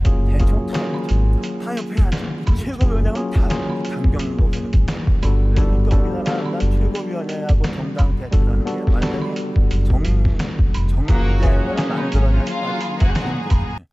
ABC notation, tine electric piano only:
X:1
M:4/4
L:1/16
Q:"Swing 16ths" 1/4=87
K:F#
V:1 name="Tine electric piano"
[F,A,CEG]2 [F,A,CEG]2 [F,A,CEG]8- [F,A,CEG]3 z | [F,A,CEG]2 [F,A,CEG]2 [F,A,CEG]8- [F,A,CEG]2 [=G,B,=DF=A]2 | [=G,B,=DF=A]2 [G,B,DFA]2 [G,B,DFA]8- [G,B,DFA]3 z | [=G,B,=DF=A]2 [G,B,DFA]2 [G,B,DFA]8- [G,B,DFA]3 z |
[F,A,CEG]2 [F,A,CEG]2 [F,A,CG]8- [F,A,CG]3 z |]